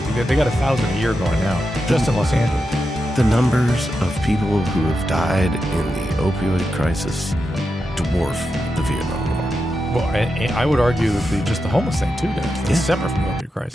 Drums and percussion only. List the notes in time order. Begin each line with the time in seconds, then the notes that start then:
0.05 crash
0.29 kick, crash
0.42 snare
0.53 kick, crash
0.77 snare, crash
1.02 crash
1.26 kick, crash
1.51 crash
1.75 snare, crash
1.99 crash
2.23 kick, crash
2.37 snare
2.47 kick, crash
2.72 snare, crash
2.96 crash
3.20 kick, crash
3.44 crash
3.68 crash
3.92 crash
4.17 kick, open hi-hat
4.65 snare, open hi-hat
4.89 kick
5.14 open hi-hat
5.38 kick
5.61 snare, open hi-hat
6.11 kick, open hi-hat
6.59 snare, open hi-hat
6.83 kick
7.08 open hi-hat
7.32 kick
7.56 snare, open hi-hat
8.05 kick, open hi-hat
8.53 snare, open hi-hat
8.78 kick
9.02 open hi-hat
9.26 kick
9.51 snare, open hi-hat
9.99 kick, open hi-hat
10.48 snare, open hi-hat
10.72 kick
10.97 open hi-hat
11.21 kick
11.46 snare, open hi-hat
11.94 kick, open hi-hat
12.43 snare, open hi-hat
12.67 kick
12.91 open hi-hat
13.16 kick